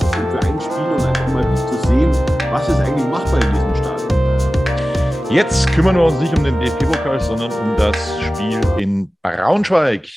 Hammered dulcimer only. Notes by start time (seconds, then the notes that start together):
Already playing: D#3
0.00 F3
0.13 A3
0.57 A2
0.70 A2
0.86 C3
0.98 A3
1.14 D#3
1.27 D#3
1.43 A2
1.71 C3
1.83 A#2
1.99 C3
2.12 D#3
2.28 D#4
2.40 A#3
2.84 A#2
2.97 A#2
3.13 C3
3.25 D#3
3.41 D#4
3.53 A#3
3.98 A#2
4.10 A#2
4.26 C3
4.38 D#3
4.54 D#4
4.66 A#3
5.10 A#2
5.23 A#2
5.39 C3
5.51 D#3
5.67 D#4
5.80 A#3
6.24 A#2
6.36 A#2
6.52 D3
6.64 D#3
6.80 D#4
6.93 A#3
7.37 A#2
7.50 A#2
7.65 D3
7.78 D#3
7.94 D#4
8.06 A#3
8.50 A#2
8.62 A2